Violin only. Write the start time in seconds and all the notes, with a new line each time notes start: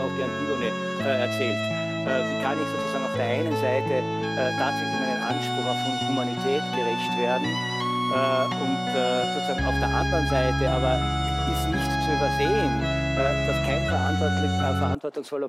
Already playing: C#5
0.99 E5
2.08 E5
2.43 C#5
3.15 B4
3.50 A4
4.23 G#5
5.30 F#5
6.36 F#5
6.73 A5
7.44 B5
7.80 C#6
8.52 F#5
9.59 G#5
10.67 F#5
11.75 G#5
12.83 E5
13.91 F#5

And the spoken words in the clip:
auch die Antigone äh, erzählt. Äh, wie kann ich sozusagen auf der einen Seite äh, tatsächlich meinen Anspruch auf Humanität gerecht werden äh, und äh, sozusagen auf der anderen Seite aber ist nicht zu übersehen, äh, dass kein verantwortungsvoller